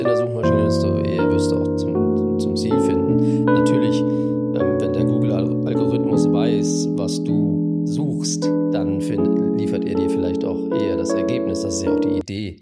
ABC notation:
X:1
M:4/4
L:1/8
Q:"Swing 16ths" 1/4=79
K:F#m
V:1 name="Tine electric piano"
[Fd] [E=c]2 [D^A]2 [=A,F]2 [^C=A]- | [CA] [DB]3 [Fc]3 [CA] | [B,G]6 [DB]2 | [CG]2 [CA]2 [EB] [Ec]2 [D_B] |]
V:2 name="Tine electric piano" clef=bass
z [F,,E,^A,]3 z4 | [B,,A,D]3 z2 [B,,A,D] z2 | [E,G,D]3 [E,G,D] z4 | [F,A,E]3 z4 z |]